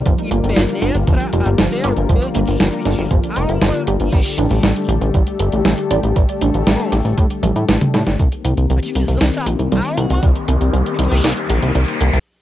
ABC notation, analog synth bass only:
X:1
M:4/4
L:1/16
Q:1/4=118
K:Cdor
V:1 name="Analog synth bass" clef=bass
G,,, z G,,, G,,, G,,, z G,,, G,,, G,,, z F,,, G,,, G,,, z G,,, G,,, | G,,, z G,,, G,,, G,,, z G,,, G,,, G,,, z F,,, G,,, G,,, z G,,, G,,, | A,,, z A,,, A,,, A,,, z A,,, A,,, A,,, z G,,, A,,, A,,, z A,,, A,,, | A,,, z A,,, A,,, A,,, z A,,, A,,, A,, z A,,, A,, A,,, z A,, G,,, |
C,, z C,, C,, C,, z C,, C,, C,, z B,,, C,, C,, z C,, C,, | C,, z C,, C,, C,, z C,, C,, C,, z B,,, C,, C,, z C,, C,, |]